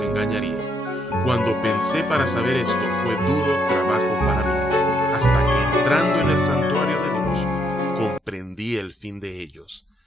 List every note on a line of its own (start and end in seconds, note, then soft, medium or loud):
0.00 1.15 C#3 soft
0.00 0.32 G#3 soft
0.00 0.82 G#3 soft
0.00 0.83 G#3 soft
0.00 0.85 G#4 soft
0.00 0.86 G#4 soft
0.00 0.58 C#5 soft
0.00 0.82 C#5 medium
0.00 0.86 C#5 medium
0.00 0.82 F6 medium
0.05 0.48 G#1 medium
0.05 0.48 G#2 soft
0.05 0.58 B3 soft
0.05 3.96 C#4 soft
0.33 1.14 G#3 soft
0.59 1.11 C#4 soft
0.59 0.67 G#4 soft
0.59 1.29 C#5 soft
0.59 0.68 C#5 soft
0.85 0.98 F#4 soft
0.85 1.15 G#4 soft
0.85 0.92 F#5 soft
0.85 1.10 F#6 medium
1.12 1.53 F#2 medium
1.12 2.15 F#2 medium
1.12 2.17 F#3 medium
1.12 2.12 A3 medium
1.12 2.63 C#4 medium
1.12 2.12 F#4 medium
1.12 1.24 A4 medium
1.12 2.17 C#5 medium
1.12 1.36 A5 medium
1.12 1.18 A5 medium
1.30 1.63 C#5 soft
1.38 1.50 B4 medium
1.38 1.62 B5 medium
1.38 1.44 B5 medium
1.47 1.76 D5 soft
1.64 1.72 A3 soft
1.64 1.72 F#4 soft
1.64 1.98 C#5 soft
1.64 1.76 C#5 medium
1.64 1.73 C#5 soft
1.64 1.88 C#6 medium
1.64 1.89 C#6 medium
1.82 2.18 A3 soft
1.90 2.15 D5 medium
1.90 2.14 D6 medium
1.90 1.96 D6 medium
1.99 2.32 C#5 soft
2.15 2.56 F#2 medium
2.15 3.17 F#2 medium
2.15 3.18 F3 medium
2.15 3.18 B3 medium
2.15 3.18 F4 medium
2.15 3.19 B4 medium
2.15 2.28 C#5 medium
2.15 2.39 C#6 medium
2.15 2.22 C#6 medium
2.34 2.66 C#5 soft
2.41 2.54 B4 medium
2.41 2.65 B5 medium
2.41 2.47 B5 medium
2.51 2.79 D5 soft
2.66 2.75 G#3 soft
2.66 2.74 F4 soft
2.66 3.17 G#4 medium
2.66 2.76 B4 soft
2.66 3.00 C#5 soft
2.66 3.07 C#5 medium
2.66 3.02 C#6 medium
2.66 3.05 C#6 medium
2.84 3.20 B3 soft
3.01 3.34 C#5 medium
3.06 3.18 B4 medium
3.06 3.18 B5 medium
3.18 5.24 F#2 medium
3.18 3.59 F#2 medium
3.18 5.18 F#3 medium
3.18 5.18 C#4 medium
3.18 7.27 F#4 medium
3.18 3.43 A4 medium
3.18 3.68 A4 medium
3.18 5.21 C#5 medium
3.18 3.42 A5 medium
3.18 3.24 A5 medium
3.35 3.68 C#5 soft
3.43 3.68 C#5 medium
3.43 3.67 C#6 medium
3.43 3.50 C#6 medium
3.52 3.81 D5 soft
3.68 3.77 C#4 medium
3.68 3.76 F#4 medium
3.68 4.71 F#4 medium
3.68 3.78 A4 medium
3.68 3.80 B4 medium
3.68 4.02 C#5 medium
3.68 3.93 B5 medium
3.68 3.75 B5 medium
3.86 4.86 A3 medium
3.94 4.06 A4 medium
3.94 4.18 A5 medium
3.94 4.19 A5 medium
4.03 4.35 C#5 medium
4.20 4.60 C#2 medium
4.20 5.24 C#3 medium
4.20 4.32 G#4 medium
4.20 4.45 G#5 medium
4.20 4.44 G#5 medium
4.37 4.70 C#5 medium
4.45 4.57 F#4 medium
4.45 4.72 F#5 medium
4.45 4.69 F#6 medium
4.53 4.83 D5 medium
4.71 4.79 C#4 medium
4.71 4.79 F#4 medium
4.71 5.22 A4 medium
4.71 4.83 A4 medium
4.71 4.80 A4 medium
4.71 5.03 C#5 medium
4.71 4.96 A5 medium
4.71 4.95 A5 medium
4.88 5.24 A3 medium
4.96 5.22 A4 medium
4.96 5.20 A5 medium
4.96 5.21 A5 medium
5.04 5.24 C#5 medium
5.21 5.62 B1 medium
5.21 7.29 B2 medium
5.21 5.69 F#3 medium
5.21 7.28 D4 medium
5.21 6.22 G#4 medium
5.21 5.35 B4 medium
5.21 5.69 D5 medium
5.21 5.46 B5 medium
5.21 5.49 B5 medium
5.39 5.72 D5 medium
5.47 5.73 C#5 medium
5.47 5.72 C#6 medium
5.47 5.71 C#6 medium
5.56 5.85 E5 soft
5.72 6.23 F#3 medium
5.72 5.80 D4 medium
5.72 5.81 F#4 medium
5.72 5.82 F#4 medium
5.72 6.23 D5 medium
5.72 6.06 D5 medium
5.72 6.00 D5 medium
5.72 5.96 D6 medium
5.72 5.79 D6 medium
5.90 6.92 F#3 medium
5.98 6.24 E5 medium
5.98 6.23 E6 medium
5.98 6.22 E6 medium
6.23 6.64 F#1 medium
6.23 6.74 F#3 medium
6.23 7.29 B3 medium
6.23 6.75 F#4 medium
6.23 6.74 D5 medium
6.23 6.64 D5 medium
6.23 6.61 D6 medium
6.23 6.59 D6 medium
6.42 6.74 D5 soft
6.59 6.76 C#5 medium
6.59 6.88 E5 soft
6.59 6.68 C#6 medium
6.63 6.75 C#6 medium
6.75 7.28 F#3 medium
6.75 6.83 D4 soft
6.75 7.27 E4 medium
6.75 6.83 F#4 medium
6.75 6.84 F#4 soft
6.75 7.13 B4 medium
6.75 7.28 D5 medium
6.75 7.11 B5 medium
6.75 7.16 B5 medium
6.93 7.29 F#3 soft
7.10 7.20 A4 medium
7.10 7.29 D5 soft
7.15 7.27 A5 medium
7.26 7.68 C#2 medium
7.26 8.18 C#3 soft
7.26 8.18 F3 medium
7.26 8.18 C#4 soft
7.26 8.18 F4 soft
7.26 8.18 F4 medium
7.26 8.18 G#4 medium
7.26 8.18 C#5 medium
7.26 8.18 G#5 medium
7.44 7.78 C#5 soft
7.78 7.86 C#4 soft
7.78 7.87 C#4 soft
7.78 7.87 F4 soft
7.78 8.12 C#5 soft
7.96 8.18 C#4 soft
8.13 8.18 C#5 soft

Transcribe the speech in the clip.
engañaría. Cuando pensé para saber esto, fue duro trabajo para mí, hasta que entrando en el santuario de Dios, comprendí el fin de ellos.